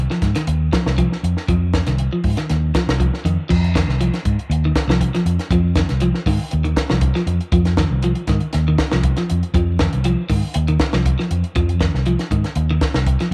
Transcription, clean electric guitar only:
0.11 F3
0.36 D#3
0.73 F3
0.98 F3
1.49 F3
1.88 D#3
2.13 F3
2.38 D#3
2.75 F3
3.00 F3
3.25 D#3
3.49 F3
3.75 D#3
4.01 F3
4.65 D#3
4.89 F3
5.15 F3
5.52 F3
5.77 D#3
6.02 F3
6.27 D#3
6.64 D#3
6.90 F3
7.15 F3
7.53 F3
7.79 D#3
8.04 F3
8.29 D#3
8.68 D#3
8.93 F3
9.18 F3
9.55 F3
9.81 D#3
10.05 F3
10.30 D#3
10.68 D#3
10.94 F3
11.19 F3
11.56 F3
11.81 D#3
12.07 F3
12.32 D#3
12.71 D#3
13.21 F3

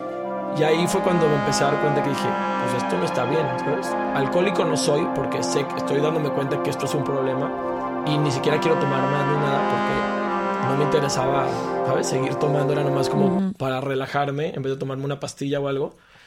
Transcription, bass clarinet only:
0.24 G3
0.69 G#3
2.06 G3
2.98 F3
3.90 G#3
4.35 F3
4.40 D#3
4.49 F3
4.82 F3
8.00 D#3
8.45 G3
9.35 G#3
10.28 G3
11.18 F3
12.10 C3

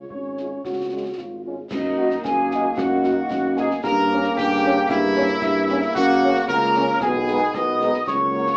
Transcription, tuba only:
0.11 G#1
0.64 C#2
1.18 G#1
1.72 F#2
2.24 F#2
2.77 F#2
3.30 F#2
3.84 G2
4.36 G2
4.90 G2
5.43 G2
5.96 F#2
6.48 C#2
7.01 B1
7.55 B1
8.08 C#2

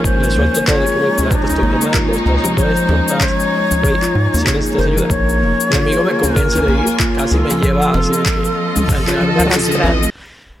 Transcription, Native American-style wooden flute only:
0.05 C5
0.68 C#5
1.31 D4
1.42 D#4
2.58 C#5
2.62 C5
3.21 C#5
4.47 C#5
4.78 C5
5.10 C#5
6.36 A#4
7.31 A4

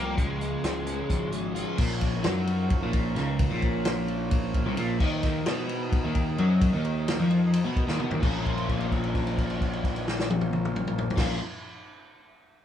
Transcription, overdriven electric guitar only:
Already playing: F3 A3 C4 G4
0.18 C#3
0.41 G#3
0.64 F3
0.86 C#4
1.09 F3
1.32 G#3
1.55 F4
1.78 A#2
2.24 F#3
2.82 A#2
3.16 C#3
3.50 A#2
4.66 C3
4.77 A#2
5.00 D#3
5.47 B3
6.04 D#3
6.38 F#3
6.73 D#3
7.20 F3
7.65 B3
7.88 D#3
7.99 B3
8.10 D#3
8.20 A#2 F3 A#3 C#4
8.24 F4
11.16 A#2 F3 A#3 C#4
11.20 F4

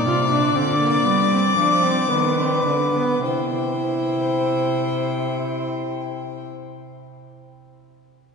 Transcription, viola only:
0.06 F4
0.30 D4
0.55 C4
0.79 A#3
1.05 B3
1.31 C4
1.57 D4
1.83 C4
2.10 B3
2.39 C4
2.66 D4
2.95 B3
3.24 E4

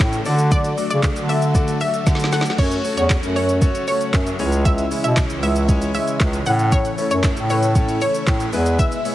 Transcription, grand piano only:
0.00 A3 C#4 E4 A4
0.25 A3 D4 F#4 A4 D5
0.77 A3 D4 F#4 A4 D5
1.03 A3 D4 F#4 A4 D5
1.29 A3 D4 F#4 A4 D5
1.55 A3 D4 F#4 A4 D5
1.80 A3 D4 F#4 A4 E5
2.07 A3 D4 F#4 A4 E5
2.32 A3 D4 F#4 A4 D5
2.58 A3 C#4 F#4 A4 C#5
2.84 A3 C#4 F#4 A4 C#5
3.10 A3 C#4 F#4 A4 C#5
3.36 A3 C#4 F#4 A4 C#5
3.62 A3 C#4 F#4 A4 C#5
3.88 A3 C#4 F#4 A4 C#5
4.13 A3 C#4 F#4 A4 E5
4.39 G#3 C#4 E4 G#4 C#5
4.91 G#3 C#4 E4 G#4 C#5
5.43 G#3 C#4 E4 G#4 C#5
5.69 G#3 C#4 E4 G#4 C#5
5.95 G#3 C#4 E4 G#4 C#5
6.46 A3 C#4 E4 A4 C#5
6.98 A3 C#4 E4 A4 C#5
7.24 A3 C#4 E4 A4 C#5
7.49 A3 C#4 E4 A4 B4
7.75 A3 C#4 E4 A4 C#5
8.01 A3 C#4 E4 A4 C#5
8.27 A3 C#4 E4 A4 C#5
8.53 G#3 B3 E4 G#4 B4
9.05 G#3 B3 E4 G#4 C#5

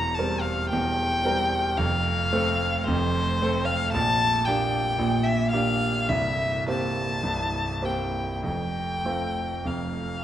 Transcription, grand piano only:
Already playing: E1 E2
0.18 G3 C4 A#4
0.72 E1 E2
1.24 G3 C4 A#4
1.77 F1 F2
2.33 A3 C4 A4
2.87 F1 F2
3.42 A3 C4 A4
3.94 A#1 A#2
4.47 A#3 D4 G4
4.98 A#1 A#2
5.53 A#3 D4 G4
6.09 C1 C2
6.67 A#3 C4 G4
7.24 C1 C2
7.82 A#3 C4 G4
8.43 F1 F2
9.05 A3 C4 F4
9.64 F1 F2

